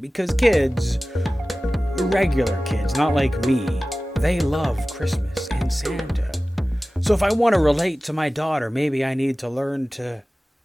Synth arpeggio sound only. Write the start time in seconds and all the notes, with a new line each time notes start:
0.29 A#4
0.53 F5
0.77 A#4
1.15 A#4
1.39 F5
1.64 A#4
1.98 A#4
2.22 F5
2.47 A#4
2.85 A#4
3.09 F5
3.33 A#4
3.68 A#4
3.92 F5
4.16 A#4
4.54 A#4
4.78 F5
5.02 A#4
5.37 A#4
5.61 F5
5.85 A#4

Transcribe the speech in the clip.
Because kids, regular kids, not like me, they love Christmas and Santa. So if I want to relate to my daughter, maybe I need to learn to